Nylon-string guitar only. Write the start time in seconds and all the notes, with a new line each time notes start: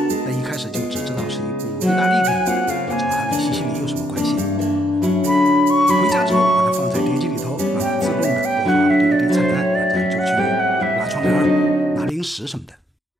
Already playing: B3 F#4 A#4
0.10 G#3
0.74 G#3 B3 F4
0.94 C#3
1.17 G#3 B3 F4
1.82 F#3 A#3 C4
2.46 A#3 C4 F4
2.67 C#3
2.87 A#3 C4 F4
3.31 E3 A#3 D4
3.52 C3
4.16 E3 A#3 D4
4.37 G2
4.59 E3 A#3 D4
5.02 F#3 C#4 E4
5.24 D3
5.89 F#3 C#4 E4
6.09 A2
6.30 F#3 C#4 E4
6.94 E3 B3 D4 G4
7.59 G3 B3 C#4
7.80 A2
8.01 G3 B3 C#4
8.65 D3 F#3 C#4 E4
9.29 F#3 C#4 E4
9.51 A2
9.94 F#3 C#4 E4
10.37 A2 G3 C4 E4
10.80 G3 C4 E4
11.23 D3 F#3 C4 D#4
11.44 F#3 C4 D#4